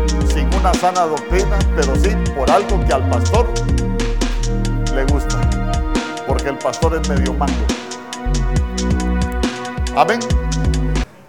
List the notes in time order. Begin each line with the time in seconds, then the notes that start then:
Already playing: A#1 A#3 F4 A#4
0.08 closed hi-hat, shaker
0.21 kick, closed hi-hat
0.30 closed hi-hat
0.52 snare, closed hi-hat
0.74 snare, closed hi-hat, shaker
0.95 closed hi-hat, shaker
1.17 closed hi-hat
1.30 G#1
1.39 closed hi-hat, shaker
1.61 A#1, kick, closed hi-hat
1.82 closed hi-hat, shaker
1.95 kick, closed hi-hat
2.04 closed hi-hat
2.26 kick, closed hi-hat
2.48 snare, closed hi-hat
2.60 closed hi-hat
2.69 G#1, closed hi-hat
2.82 kick
2.91 F2, closed hi-hat
3.13 closed hi-hat
3.25 shaker
3.34 D#1 D#4 F5, kick, closed hi-hat
3.56 closed hi-hat, shaker
3.69 kick, closed hi-hat
3.78 closed hi-hat
4.00 snare, closed hi-hat
4.21 D#1, snare, closed hi-hat, shaker
4.43 closed hi-hat, shaker
4.65 closed hi-hat
4.87 closed hi-hat, shaker
5.08 D#1, kick, closed hi-hat
5.30 closed hi-hat, shaker
5.43 kick, closed hi-hat
5.52 closed hi-hat
5.74 kick, closed hi-hat
5.95 snare, closed hi-hat
6.17 closed hi-hat
6.30 kick
6.39 closed hi-hat
6.61 closed hi-hat
6.73 shaker
6.82 B1 B3 F#4 B4, kick, closed hi-hat
7.04 closed hi-hat, shaker
7.17 kick, closed hi-hat
7.26 closed hi-hat
7.48 snare, closed hi-hat
7.69 snare, closed hi-hat, shaker
7.91 closed hi-hat, shaker
8.13 closed hi-hat
8.25 F#1
8.35 closed hi-hat, shaker
8.56 B1, kick, closed hi-hat
8.78 closed hi-hat, shaker
8.91 kick, closed hi-hat
9.00 closed hi-hat
9.21 kick, closed hi-hat
9.43 snare, closed hi-hat
9.56 closed hi-hat
9.65 closed hi-hat
9.77 kick
9.87 closed hi-hat
10.08 closed hi-hat
10.21 shaker
10.30 G#1 G#3 D#4 A#4, kick, closed hi-hat
10.52 closed hi-hat, shaker
10.65 kick, closed hi-hat
10.74 closed hi-hat
10.95 snare, closed hi-hat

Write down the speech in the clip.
sin una sana doctrina, pero sí por algo que al pastor le gusta, porque el pastor es medio mango. Amén.